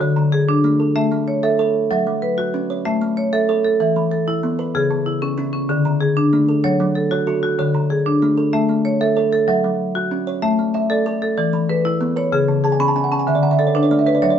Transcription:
Already playing: marimba F#4, kalimba A4
0.01 marimba D3, kalimba C#5
0.16 kalimba D3
0.32 marimba G#4
0.49 marimba D4
0.64 kalimba A3
0.80 kalimba A4
0.96 marimba A3 E5
1.12 kalimba A3
1.28 marimba C#5
1.43 marimba A4, kalimba E5
1.59 kalimba A4 C#5
1.91 marimba F#3, kalimba E5
2.07 kalimba F#3
2.22 marimba B4
2.38 marimba F#4
2.54 kalimba C#4
2.70 kalimba C#5
2.85 marimba A3 E5
3.02 kalimba A3
3.17 marimba C#5
3.33 marimba A4, kalimba E5
3.49 kalimba A4 C#5
3.64 marimba A4
3.80 marimba E3, kalimba E5
3.96 kalimba E3
4.12 marimba A4
4.28 marimba E4
4.43 kalimba B3
4.59 kalimba B4
4.75 marimba C#3 G#4
4.91 kalimba C#3
5.06 marimba E4
5.22 marimba C#4, kalimba G#4
5.38 kalimba C#4 E4
5.53 marimba C#4
5.69 marimba D3, kalimba G#4
5.85 kalimba D3
6.01 marimba G#4
6.17 marimba D4
6.33 kalimba A3
6.49 kalimba A4
6.64 marimba F#3 C#5
6.80 kalimba F#3
6.95 marimba A4
7.11 marimba F#4, kalimba C#5
7.27 kalimba F#4 A4
7.43 marimba F#4
7.59 marimba D3, kalimba C#5
7.74 kalimba D3
7.90 marimba G#4
8.06 marimba D4
8.22 kalimba A3
8.38 kalimba A4
8.53 marimba A3 E5
8.69 kalimba A3
8.85 marimba C#5
9.01 marimba A4, kalimba E5
9.17 kalimba A4 C#5
9.33 marimba A4
9.48 marimba F#3, kalimba E5
9.64 kalimba F#3
9.95 marimba F#4
10.11 kalimba C#4
10.27 kalimba C#5
10.42 marimba A3 E5
10.59 kalimba A3
10.74 marimba E5, kalimba E5
10.90 marimba A4, kalimba D5
11.06 kalimba A4
11.22 marimba A4
11.37 marimba E3, kalimba D5
11.53 kalimba E3
11.69 kalimba G#4, marimba B4
11.85 marimba E4
12.01 kalimba B3
12.16 kalimba B4, marimba C#5
12.32 marimba C#3 G#4
12.48 kalimba C#3
12.64 marimba G#4, kalimba A5
12.72 kalimba G#5
12.80 marimba C#4, kalimba B5
12.88 kalimba A5
12.96 kalimba C#4 G#5
13.04 kalimba F#5
13.12 marimba C#4, kalimba A5
13.19 kalimba G#5
13.27 marimba D3, kalimba E5
13.35 kalimba D5
13.43 kalimba D3 F#5
13.51 kalimba E5
13.59 marimba A4, kalimba D5
13.67 kalimba C#5
13.75 marimba D4, kalimba B4
13.83 kalimba C#5
13.91 kalimba A3 D5
13.99 kalimba E5
14.06 marimba B4, kalimba C#5
14.15 kalimba D5
14.22 marimba F#3 C#5, kalimba E5
14.30 kalimba D5

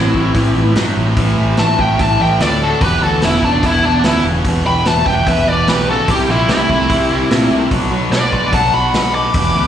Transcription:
Already playing: picked electric bass A1, distorted electric guitar A2 F#3, lead electric guitar C4 E4, tonewheel organ C4 E4 G4 B4
0.14 picked electric bass A1, distorted electric guitar A2 F#3, kick
0.34 picked electric bass A1, distorted electric guitar A2 E3, kick, open hi-hat
0.55 picked electric bass A1, distorted electric guitar A2 E3
0.75 picked electric bass G2, distorted electric guitar A2 F#3, snare, open hi-hat
0.97 picked electric bass A1, distorted electric guitar A2 F#3
1.16 picked electric bass A1, distorted electric guitar A2 E3, kick, open hi-hat
1.37 picked electric bass A1, distorted electric guitar A2 E3
1.57 picked electric bass A1, distorted electric guitar A2 F#3, lead electric guitar E5 A5, snare, open hi-hat
1.79 picked electric bass A1, distorted electric guitar A2 F#3, lead electric guitar E5 G5, kick
1.99 picked electric bass A1, distorted electric guitar A2 E3, lead electric guitar E5 A5, kick, open hi-hat
2.20 picked electric bass A1, distorted electric guitar A2 E3, lead electric guitar E5 G5
2.40 picked electric bass D2, distorted electric guitar A2 F#3, lead electric guitar A4 D5, snare, open hi-hat
2.61 distorted electric guitar A2 F#3, lead electric guitar F#4 A4
2.81 picked electric bass E1, distorted electric guitar E2 B2, tonewheel organ D4 F#4 G4 B4, lead electric guitar G4 B4, kick, open hi-hat
3.01 picked electric bass D2, distorted electric guitar E2 B2, lead electric guitar F#4 A4
3.22 picked electric bass E1, distorted electric guitar E2 C#3, lead electric guitar B3 E4, snare, open hi-hat
3.43 picked electric bass E1, distorted electric guitar E2 C#3, lead electric guitar B3 D4, kick
3.62 picked electric bass E1, distorted electric guitar E2 B2, lead electric guitar B3 E4, kick, open hi-hat
3.84 picked electric bass E1, distorted electric guitar E2 B2, lead electric guitar B3 D4
4.04 picked electric bass D2, distorted electric guitar E2 C#3, lead electric guitar B3 E4, snare, open hi-hat
4.25 picked electric bass E1, distorted electric guitar E2 C#3
4.44 picked electric bass E1, distorted electric guitar E2 B2, kick, open hi-hat
4.65 picked electric bass E1, distorted electric guitar E2 B2, lead electric guitar G5 B5
4.85 picked electric bass E1, distorted electric guitar E2 C#3, lead electric guitar E5 A5, snare, open hi-hat
5.06 picked electric bass E1, distorted electric guitar E2 C#3, lead electric guitar E5 G5, kick
5.27 picked electric bass E1, distorted electric guitar E2 B2, lead electric guitar B4 E5, kick, open hi-hat
5.47 picked electric bass E1, distorted electric guitar E2 B2, lead electric guitar B4 D5
5.67 picked electric bass B1, distorted electric guitar E2 C#3, lead electric guitar G4 B4, snare, open hi-hat
5.88 distorted electric guitar E2 C#3, lead electric guitar F#4 A4
6.08 picked electric bass C2, distorted electric guitar C3 G3, tonewheel organ D4 E4 G4 A#4, lead electric guitar E4 G4, kick, open hi-hat
6.29 picked electric bass A#1, distorted electric guitar C3 G3, lead electric guitar C4 E4
6.49 picked electric bass C2, distorted electric guitar C3 A3, lead electric guitar C4 E4, snare, open hi-hat
6.69 picked electric bass C2, distorted electric guitar C3 A3, kick
6.90 picked electric bass C2, distorted electric guitar C3 G3, kick, open hi-hat
7.10 picked electric bass C2, distorted electric guitar C3 G3
7.30 picked electric bass A#2, distorted electric guitar C3 A3, snare, open hi-hat
7.50 picked electric bass C2, distorted electric guitar C3 A3
7.71 picked electric bass B1, distorted electric guitar B2 F#3, tonewheel organ D4 D#4 F#4 A4, kick, open hi-hat
7.90 picked electric bass B1, distorted electric guitar B2 F#3
8.10 picked electric bass B1, distorted electric guitar B2 G#3, lead electric guitar D5, snare, open hi-hat
8.14 lead electric guitar B4
8.32 picked electric bass B1, distorted electric guitar B2 G#3, kick
8.52 picked electric bass B1, distorted electric guitar B2 F#3, lead electric guitar F#5 A5, kick, open hi-hat
8.73 picked electric bass B1, distorted electric guitar B2 F#3, lead electric guitar F#5 B5
8.94 picked electric bass B1, distorted electric guitar B2 G#3, snare, open hi-hat
9.14 distorted electric guitar B2 G#3, lead electric guitar B5 D6
9.34 picked electric bass E1, distorted electric guitar E2 B2, tonewheel organ D4 F#4 G4 B4, kick, open hi-hat
9.55 picked electric bass D2, distorted electric guitar E2 B2

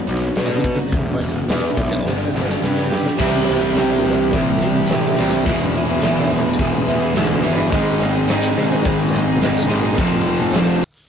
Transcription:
Already playing: steel-string acoustic guitar B3 D#4
0.07 picked electric bass B1, steel-string acoustic guitar F#3, closed hi-hat
0.36 picked electric bass B2, steel-string acoustic guitar D#4, snare, closed hi-hat
0.64 steel-string acoustic guitar F#4, kick, closed hi-hat
0.79 closed hi-hat
0.92 picked electric bass E1, steel-string acoustic guitar E2, kick, closed hi-hat
1.20 picked electric bass E1, steel-string acoustic guitar E3, closed hi-hat
1.49 picked electric bass E2, steel-string acoustic guitar E4, snare, closed hi-hat
1.77 picked electric bass B1, steel-string acoustic guitar E3, kick, closed hi-hat
1.91 closed hi-hat
2.05 picked electric bass G1, steel-string acoustic guitar G2, snare
2.34 picked electric bass G1, steel-string acoustic guitar F3, snare
2.50 snare
2.62 picked electric bass G2, steel-string acoustic guitar B3, snare
2.90 steel-string acoustic guitar G4, snare
3.06 snare
3.17 picked electric bass C2, steel-string acoustic guitar C3 E3 G3 E4 G4, kick, crash
3.22 distorted electric guitar C4
3.46 picked electric bass C2, steel-string acoustic guitar E3 G3 E4 G4, closed hi-hat
3.60 steel-string acoustic guitar G3 E4 G4
3.75 picked electric bass C2, steel-string acoustic guitar C3 E3 G3 E4 G4, snare, closed hi-hat
4.03 picked electric bass C2, steel-string acoustic guitar E3 G3 E4 G4, closed hi-hat
4.18 steel-string acoustic guitar G3 E4 G4
4.32 picked electric bass C2, steel-string acoustic guitar E3 G3 E4 G4, kick, closed hi-hat
4.60 picked electric bass C2, steel-string acoustic guitar E3 G3 E4 G4, closed hi-hat
4.74 steel-string acoustic guitar G3 E4 G4
4.88 picked electric bass A1, steel-string acoustic guitar C3 E3 G3 E4 G4, snare, closed hi-hat
5.16 picked electric bass C2, distorted electric guitar C3 C4, steel-string acoustic guitar E3 G3 E4 G4, snare, closed hi-hat
5.32 steel-string acoustic guitar G3 E4 G4
5.45 picked electric bass E1, steel-string acoustic guitar E2 B2 E3 B3 E4 G#4, kick, closed hi-hat
5.73 steel-string acoustic guitar E3 B3 E4 G#4, closed hi-hat
5.88 steel-string acoustic guitar E3 B3 E4 G#4
6.02 picked electric bass E1, steel-string acoustic guitar E2 B2 E3 B3 E4 G#4, snare, closed hi-hat
6.30 picked electric bass E1, steel-string acoustic guitar E3 B3 E4 G#4, closed hi-hat
6.44 steel-string acoustic guitar E3 B3 E4 G#4
6.58 picked electric bass E1, steel-string acoustic guitar E3 B3 E4 G#4, kick, closed hi-hat
6.86 picked electric bass E2, steel-string acoustic guitar E3 B3 E4 G#4, closed hi-hat
7.00 steel-string acoustic guitar E3 B3 E4 G#4
7.14 picked electric bass D2, steel-string acoustic guitar E2 B2 E3 B3 E4 G#4, snare, closed hi-hat
7.42 picked electric bass G1, distorted electric guitar B2, steel-string acoustic guitar E3 B3 E4 G#4, closed hi-hat
7.46 distorted electric guitar E2
7.56 steel-string acoustic guitar E3 B3 E4 G#4
7.70 picked electric bass G#1, steel-string acoustic guitar G#2 D#3 G#3 C4 D#4 G#4, kick, closed hi-hat
7.99 picked electric bass G#1, steel-string acoustic guitar G#3 C4 D#4 G#4, closed hi-hat
8.13 steel-string acoustic guitar G#3 C4 D#4 G#4
8.27 picked electric bass G#1, steel-string acoustic guitar G#2 D#3 G#3 C4 D#4 G#4, snare, closed hi-hat
8.56 picked electric bass G#1, steel-string acoustic guitar G#3 C4 D#4 G#4, closed hi-hat
8.70 steel-string acoustic guitar G#3 C4 D#4 G#4
8.83 picked electric bass G#1, steel-string acoustic guitar G#3 C4 D#4 G#4, kick, closed hi-hat
9.13 picked electric bass G#1, steel-string acoustic guitar G#3 C4 D#4 G#4, closed hi-hat
9.27 steel-string acoustic guitar G#3 C4 D#4 G#4
9.41 picked electric bass F1, steel-string acoustic guitar G#2 D#3 G#3 C4 D#4 G#4, snare, closed hi-hat
9.70 picked electric bass G#1, distorted electric guitar G#2 D#3, steel-string acoustic guitar G#3 C4 D#4 G#4, closed hi-hat
9.84 steel-string acoustic guitar G#3 C4 D#4 G#4
9.96 picked electric bass F1, distorted electric guitar F2 C3, steel-string acoustic guitar F3 C4 F4 A4, kick, closed hi-hat
10.25 steel-string acoustic guitar F3 C4 F4 A4, closed hi-hat
10.39 steel-string acoustic guitar C4 F4 A4
10.53 picked electric bass F1, steel-string acoustic guitar F3 C4 F4 A4, snare, closed hi-hat

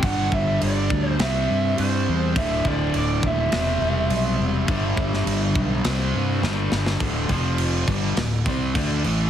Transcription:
0.03 fingered electric bass G1, overdriven electric guitar G2 D3 G3, lead electric guitar F#5, kick, crash
0.32 fingered electric bass G1, lead electric guitar E5, kick
0.61 fingered electric bass G1, lead electric guitar D5, crash
0.90 fingered electric bass D2, kick
1.09 lead electric guitar C5
1.18 fingered electric bass C2, overdriven electric guitar C3 G3 C4, lead electric guitar E5, snare, crash
1.50 fingered electric bass G2
1.78 fingered electric bass G2, lead electric guitar C5, crash
2.08 fingered electric bass E2
2.36 fingered electric bass D1, overdriven electric guitar D2 A2 D3, lead electric guitar E5, kick, crash
2.65 fingered electric bass D1, lead electric guitar D5, kick
2.94 fingered electric bass D1, lead electric guitar D5, crash
3.23 fingered electric bass D#1, lead electric guitar E5, kick
3.52 fingered electric bass E1, overdriven electric guitar C3 G3 C4, snare, crash
3.81 fingered electric bass E1
4.10 fingered electric bass B1, crash
4.40 fingered electric bass E1
4.67 fingered electric bass G1, overdriven electric guitar G2 D3 G3, kick, crash
4.97 fingered electric bass G1, kick
5.13 snare
5.26 fingered electric bass G1, crash
5.55 fingered electric bass B1, kick
5.83 fingered electric bass C2, overdriven electric guitar C3 G3 C4, snare, crash
6.14 fingered electric bass G2
6.42 fingered electric bass G1, overdriven electric guitar G2 D3 G3, snare
6.72 fingered electric bass G1, snare
6.86 snare
7.00 fingered electric bass D1, overdriven electric guitar D2 A2 D3, kick, crash
7.29 fingered electric bass F1, overdriven electric guitar F2 C3 F3, kick, crash
7.58 crash
7.88 fingered electric bass G1, overdriven electric guitar G2 D3 G3, kick, crash
8.17 fingered electric bass D1, overdriven electric guitar D2 A2, snare, crash
8.46 fingered electric bass C2, overdriven electric guitar C3 G3 C4, kick, crash
8.75 fingered electric bass D2, overdriven electric guitar D3 A3 D4, kick, crash
9.04 fingered electric bass A1, overdriven electric guitar A2 E3 A3, crash

